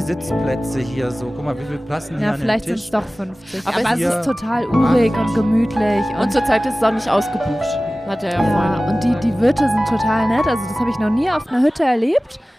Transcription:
0.00 0.29 E2 soft
0.00 0.12 E3 soft
0.00 0.29 B3 soft
0.00 0.30 D4 soft
0.00 0.29 G#4 soft
0.00 0.32 A4 soft
0.00 0.31 E5 soft
0.00 0.32 G#5 soft
0.00 0.30 A5 medium
0.27 4.69 A1 soft
0.27 4.70 E3 soft
0.27 4.71 A3 soft
0.27 3.31 E5 soft
0.27 3.34 A5 medium
0.31 4.73 C#4 soft
0.31 3.31 A4 soft
4.29 4.54 D6 medium
4.52 4.76 B5 soft
4.70 8.34 A1 soft
4.70 8.34 E3 soft
4.70 8.35 A3 soft
4.70 5.16 C#6 medium
4.75 8.36 C#4 soft
5.14 5.76 B5 medium
5.76 5.97 G#5 medium
5.97 6.37 A5 medium
6.37 7.19 G#5 medium
7.18 7.40 F#5 medium
7.40 7.61 D5 medium
7.61 8.41 E5 medium
8.35 11.44 G#1 medium
8.35 11.44 E3 soft
8.35 11.44 B3 soft
8.39 11.44 D4 soft
8.39 8.80 G#5 medium
8.79 9.59 F#5 medium
9.58 9.79 G#5 medium
9.77 9.98 B5 medium
9.99 10.19 A5 medium
10.19 10.39 B5 medium
10.38 10.77 C#6 medium
10.76 11.33 B5 medium
11.32 11.44 D6 medium

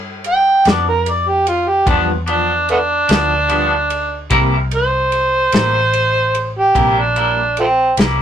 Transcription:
0.00 0.62 G2 medium
0.24 ride medium
0.28 0.66 G5 medium
0.65 1.84 F2 medium
0.65 0.91 F3 soft
0.65 0.90 B3 soft
0.65 0.90 D4 soft
0.65 0.86 D5 medium
0.65 snare medium
0.65 ride medium
0.89 1.11 A#4 medium
1.06 1.30 D5 medium
1.06 ride medium
1.29 1.46 G4 medium
1.47 1.70 F4 medium
1.47 ride medium
1.68 1.87 G4 medium
1.86 3.05 E2 medium
1.86 2.11 G2 medium
1.86 2.11 F3 medium
1.86 2.12 B3 medium
1.86 2.12 D4 medium
1.86 2.07 D4 medium
1.86 kick loud
1.86 ride medium
2.26 2.52 F3 soft
2.26 2.52 B3 soft
2.26 2.51 D4 soft
2.26 2.68 D4 medium
2.26 ride medium
2.69 2.77 A3 medium
2.69 2.78 B3 medium
2.69 4.28 D4 loud
2.69 ride medium
3.08 4.27 D2 medium
3.08 3.34 F3 soft
3.08 3.34 B3 soft
3.08 3.33 D4 medium
3.08 snare loud
3.08 ride medium
3.49 3.74 G2 medium
3.49 3.74 F3 medium
3.49 3.74 B3 medium
3.49 3.74 D4 medium
3.49 ride medium
3.90 ride medium
4.30 5.49 C2 medium
4.30 4.55 C3 medium
4.30 4.55 G3 medium
4.30 4.56 A#3 medium
4.30 4.56 E4 medium
4.30 kick loud
4.30 ride medium
4.71 ride medium
4.76 6.53 C5 loud
5.12 ride medium
5.52 6.71 A1 medium
5.52 5.79 G3 soft
5.52 5.78 A#3 soft
5.52 5.78 E4 soft
5.52 snare medium
5.52 ride medium
5.94 ride medium
6.35 ride medium
6.59 7.00 G4 medium
6.75 7.94 A#1 medium
6.75 6.99 C3 medium
6.75 7.00 G3 medium
6.75 7.00 A#3 medium
6.75 7.00 E4 medium
6.75 kick loud
6.75 ride medium
6.99 7.56 D4 medium
7.16 7.41 G3 soft
7.16 7.41 A#3 medium
7.16 7.40 E4 medium
7.16 ride medium
7.57 7.66 F3 medium
7.57 7.66 A3 medium
7.57 7.98 C4 medium
7.57 ride medium
7.97 8.22 C2 medium
7.97 8.22 G3 soft
7.97 8.22 A#3 medium
7.97 8.22 E4 medium
7.97 snare loud
7.97 ride medium

